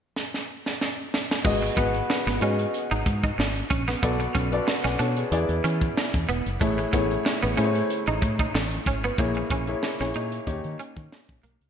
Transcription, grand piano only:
1.44 B3 F#4 G#4 D#5
1.76 B3 F#4 G#4 B4
2.40 B3 F#4 G#4 D#5
4.03 B3 F#4 A4 D5
4.52 B3 F#4 A4 D5
4.67 D5 F#5
4.84 B4 D5
4.99 A4 C#5
5.17 G#4 B4
5.31 B3 E4 G#4 D5
6.60 A3 E4 G#4 C#5
6.93 A3 E4 G#4 C#5
7.56 A3 E4 G#4 C5
7.64 C#5
9.18 A#3 E4 G#4 C#5
9.68 A#3 E4 G#4 C#5
10.00 A#3 E4 G#4 C#5
10.46 A#3 D#4 G4 C#5

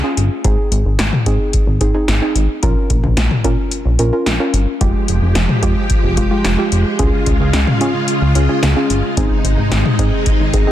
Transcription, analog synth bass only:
0.17 G1
0.45 G#1
0.72 G#1
0.85 G#1
0.99 G#1
1.26 G#2
1.67 G#1
1.81 G#1
2.08 G#1
2.35 G#1
2.63 A#1
2.90 A#1
3.04 A#1
3.17 A#1
3.44 A#2
3.85 A#1
3.99 A#1
4.26 A#1
4.54 G1
4.81 F1
5.08 F1
5.22 F1
5.35 F1
5.62 F2
6.04 F1
6.17 F1
6.45 F1
6.72 F1
6.99 C#2
7.27 C#2
7.40 C#2
7.54 C#2
7.81 C#3
8.22 C#2
8.35 C#2
8.63 C#2
8.90 G1
9.17 G#1
9.44 G#1
9.58 G#1
9.72 G#1
9.99 G#2
10.40 G#1
10.53 G#1

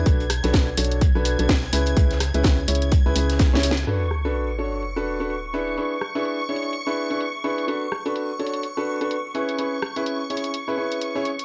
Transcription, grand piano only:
0.06 D4 F#4 A4 B4
0.44 D4 F#4 A4 B4
0.78 D4 F#4 A4 C#5
1.15 D4 F#4 A4 B4
1.39 D4 F#4 A4 B4
1.73 C#4 E4 G#4 B4
1.97 C#4 E4 G#4 B4
2.34 C#4 E4 G#4 B4
2.68 C#4 E4 G#4 C#5
3.06 C#4 E4 G#4 B4
3.16 C#4 E4 G#4 B4
3.53 C#4 E4 G#4 C#5
3.87 D4 F#4 A4 B4
4.25 D4 F#4 A4 B4
4.59 D4 F#4 A4 C#5
4.96 D4 F#4 A4 B4
5.20 D4 F#4 A4 B4
5.54 D4 E4 G#4 B4
5.77 D4 E4 G#4 B4
6.15 D4 E4 G#4 B4
6.49 D4 E4 G#4 C#5
6.87 D4 E4 G#4 B4
7.10 D4 E4 G#4 B4
7.44 D4 E4 G#4 B4
7.68 D4 F#4 A4 B4
8.06 D4 F#4 A4 B4
8.39 D4 F#4 A4 C#5
8.77 D4 F#4 A4 B4
9.01 D4 F#4 A4 B4
9.35 C#4 E4 G#4 B4
9.58 C#4 E4 G#4 B4
9.96 C#4 E4 G#4 B4
10.30 C#4 E4 G#4 C#5
10.68 C#4 E4 G#4 B4
10.78 C#4 E4 G#4 B4
11.15 C#4 E4 G#4 C#5

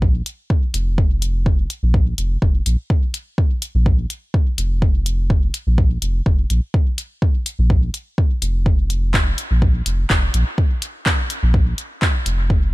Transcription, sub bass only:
Already playing: A#1
0.74 F1
1.83 A#1
2.18 F1
2.42 F1
2.66 A#1
3.75 A#1
4.58 F1
5.67 A#1
6.02 F1
6.26 F1
6.50 A#1
7.59 A#1
8.42 F1
9.51 A#1
9.86 F1
10.10 F1
10.34 A#1
11.43 A#1
12.26 F1

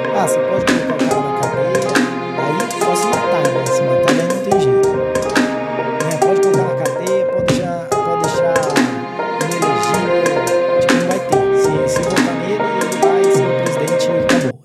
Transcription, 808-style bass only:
Already playing: C3
0.37 G2
0.58 C2
1.11 F1
1.32 D#1
1.43 F1
1.54 F1
1.75 F1
3.13 F1
3.45 C2
3.98 F1
4.41 F2
4.51 C2
4.83 C2
4.94 D#2
5.15 C2
6.54 C3
7.17 G2
7.39 C2
7.92 F1
8.13 D#1
8.24 F1
8.34 F1
8.56 F1
9.94 F1
10.26 C2
10.79 F1
11.22 F2
11.32 C2
11.64 C2
11.75 D#2
11.96 C2
13.34 C3
13.98 G2
14.20 C2

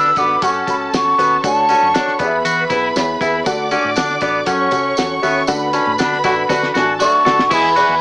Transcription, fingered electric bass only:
Already playing: D3
0.17 A1
0.42 F#2
0.67 C#2
0.93 E2
1.18 D#2
1.44 D2
1.82 F#2
2.07 muted fingered electric bass stroke
2.20 E2
2.45 E3
2.70 B1
2.95 E2
3.21 D#2
3.46 D2
3.85 A2
3.97 D3
4.22 A1
4.47 F#2
4.72 C#2
4.98 E2
5.24 D#2
5.49 D2
5.87 A2
6.00 D3
6.24 A1
6.49 D3
6.75 A1
7.26 C#2
7.38 B1
7.51 E2
7.89 E2

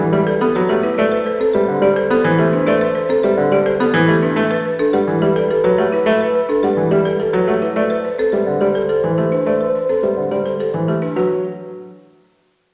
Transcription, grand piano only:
0.00 E3
0.13 G3
0.41 B3
0.56 F#3
0.69 A3
0.98 A3
1.55 G3
1.68 D3
1.82 G3
2.10 B3
2.24 E3
2.39 A3
2.67 A3
3.24 G3
3.38 D3
3.51 G3
3.80 B3
3.94 E3
4.08 A3
4.36 A3
4.93 G3
5.07 E3
5.22 G3
5.64 F#3
5.78 A3
6.06 A3
6.63 G3
6.77 E3
6.91 G3
7.33 F#3
7.47 A3
7.76 A3
8.33 G3
8.47 D3
8.61 G3
9.04 E3
9.18 A3
9.46 A3
10.03 G3
10.17 D3
10.31 G3
10.74 E3
10.88 A3
11.16 F#3

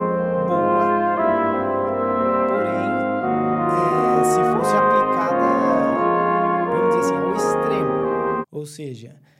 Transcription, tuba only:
Already playing: F2
0.50 G#2
1.19 G2
2.55 G#2
3.23 D#2
4.61 G#1
5.29 C#2
5.98 F2
6.68 F#2
7.36 D#2
8.04 E2

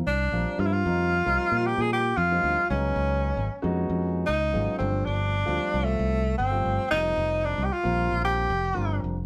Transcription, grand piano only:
0.33 F3 G3 A#3 C4 F4
0.85 F3 G3 A#3 C4 D#4
1.25 F3 G3 A#3 C4 D#4
2.31 F3 G3 A#3 C4 D#4
2.71 F#3 G#3 B3 C#4 D#4
3.62 G#3 B3 C#4 D#4 F#4
4.53 F#3 G#3 B3 C#4 F4
4.79 F3 G3 A3 C4 D4
5.45 F3 G3 A3 C4 F4
6.51 F3 G3 A3 C4 F4
6.91 F3 G3 A#3 C4 D#4
7.83 F3 G3 A#3 C4 F4
8.74 F3 G3 A#3 C4 D4

